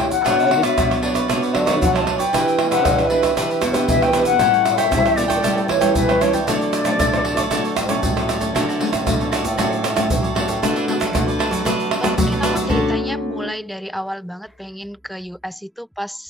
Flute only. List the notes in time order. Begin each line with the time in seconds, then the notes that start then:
Already playing: G5
0.11 F#5
0.63 E5
1.03 D5
1.82 F#5
1.95 A5
2.19 G5
2.70 F#5
3.11 E5
3.88 E5
4.02 G5
4.25 F#5
4.77 E5
5.16 D5
5.69 C#5
5.96 B4
6.21 C#5
6.33 D5